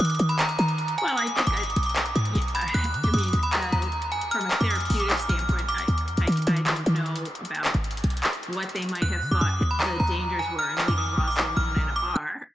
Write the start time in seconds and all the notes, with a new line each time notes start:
0.00 D#3 D#6
0.05 closed hi-hat
0.10 closed hi-hat
0.15 closed hi-hat
0.19 D#3, closed hi-hat
0.29 B5, closed hi-hat
0.39 A#5, clap, closed hi-hat
0.49 closed hi-hat
0.59 D#3 A#5, closed hi-hat
0.68 closed hi-hat
0.78 closed hi-hat
0.88 closed hi-hat
0.98 G#5, closed hi-hat
1.08 closed hi-hat
1.17 D#6, closed hi-hat
1.27 closed hi-hat
1.37 clap, closed hi-hat
1.47 G#1 D6, closed hi-hat
1.57 D#6, closed hi-hat
1.63 closed hi-hat
1.70 closed hi-hat
1.76 B1, closed hi-hat, open hi-hat
1.83 D6, closed hi-hat
1.89 closed hi-hat
1.96 clap, closed hi-hat
2.06 closed hi-hat
2.15 G#2 D#6, closed hi-hat
2.25 closed hi-hat
2.35 B1, closed hi-hat
2.42 closed hi-hat
2.48 closed hi-hat
2.55 B5, closed hi-hat
2.61 closed hi-hat
2.68 closed hi-hat
2.74 D#2 F#6, closed hi-hat
2.84 closed hi-hat
2.94 D#3, closed hi-hat
3.04 D#2 D6, closed hi-hat
3.14 F#2 D#6, closed hi-hat
3.19 closed hi-hat
3.23 closed hi-hat
3.28 closed hi-hat
3.33 D#2, closed hi-hat
3.43 B5, closed hi-hat
3.53 A#5, clap, closed hi-hat
3.62 closed hi-hat
3.72 D#2 A#5, closed hi-hat
3.82 closed hi-hat
3.92 closed hi-hat
4.02 closed hi-hat
4.12 F#2 G#5, closed hi-hat
4.21 D#2, closed hi-hat
4.31 F6, closed hi-hat
4.41 closed hi-hat
4.51 clap, closed hi-hat
4.60 F2 D6, closed hi-hat
4.70 D#6, closed hi-hat
4.75 closed hi-hat
4.80 closed hi-hat
4.85 closed hi-hat
4.90 A#1, open hi-hat
5.00 D6, closed hi-hat
5.10 clap, closed hi-hat
5.19 closed hi-hat
5.29 A#1 F6, closed hi-hat
5.39 closed hi-hat
5.49 A#1, closed hi-hat
5.59 closed hi-hat
5.68 D6, closed hi-hat
5.78 B1, closed hi-hat
5.88 D#2, closed hi-hat
5.98 closed hi-hat
6.08 F2, closed hi-hat
6.17 D2, closed hi-hat
6.27 D#3, closed hi-hat
6.32 closed hi-hat
6.37 closed hi-hat
6.42 closed hi-hat
6.47 D#3, closed hi-hat
6.56 closed hi-hat
6.66 clap, closed hi-hat
6.76 closed hi-hat
6.86 D#3, closed hi-hat
6.96 closed hi-hat
7.06 closed hi-hat
7.16 closed hi-hat
7.25 closed hi-hat
7.35 closed hi-hat
7.45 closed hi-hat
7.55 closed hi-hat
7.65 clap, closed hi-hat
7.74 G#1, closed hi-hat
7.84 closed hi-hat
7.91 closed hi-hat
7.97 closed hi-hat
8.04 B1, closed hi-hat, open hi-hat
8.10 closed hi-hat
8.17 closed hi-hat
8.23 clap, closed hi-hat
8.33 closed hi-hat
8.43 closed hi-hat
8.53 closed hi-hat
8.63 closed hi-hat
8.69 closed hi-hat
8.76 closed hi-hat
8.82 closed hi-hat
8.89 closed hi-hat
8.95 closed hi-hat
9.02 D#2 F#6
9.22 D#3
9.31 D#2 D6
9.41 F#2 D#6
9.61 D#2
9.71 B5
9.80 A#5, clap
10.00 D#2 A#5
10.39 F#2 G#5
10.49 D#2
10.59 F6
10.78 clap
10.88 F2 D6
10.98 D#6
11.18 A#1
11.27 D6
11.37 clap
11.57 A#1 F6
11.76 A#1
11.96 D6
12.06 B1